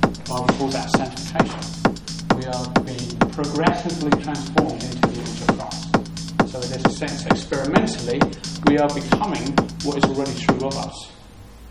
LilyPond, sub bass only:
\new Staff \with { instrumentName = "Sub bass" } { \clef bass \time 4/4 \key c \major \tempo 4 = 132 r8 a,,16 a,,16 r16 a,,16 a,,16 a,,16 r8 a,,16 a,,16 r16 a,,16 a,,16 a,,16 | r8 a,,16 a,,16 r16 a,,16 a,,16 a,,16 r8 a,,16 a,,16 r16 a,,16 a,,16 a,,16 | r8 a,,16 a,,16 r16 a,,16 a,,16 a,,16 r8 a,,16 a,,16 r16 a,,16 a,,16 a,,16 | r8 a,,16 a,,16 r16 a,,16 a,,16 a,,16 r8 a,,16 a,,16 r16 a,,16 a,,16 a,,16 |
r8 a,,16 a,,16 r16 a,,16 a,,16 a,,16 r8 a,,16 a,,16 r16 a,,16 a,,16 a,,16 | r8 a,,16 a,,16 r16 a,,16 a,,16 a,,16 r8 a,,16 a,,16 r16 a,,16 a,,16 a,,16 | }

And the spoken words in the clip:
The Bible calls that sanctification. We are being progressively transformed into the image of Christ. So there's a sense experimentally we are becoming what is already true of us.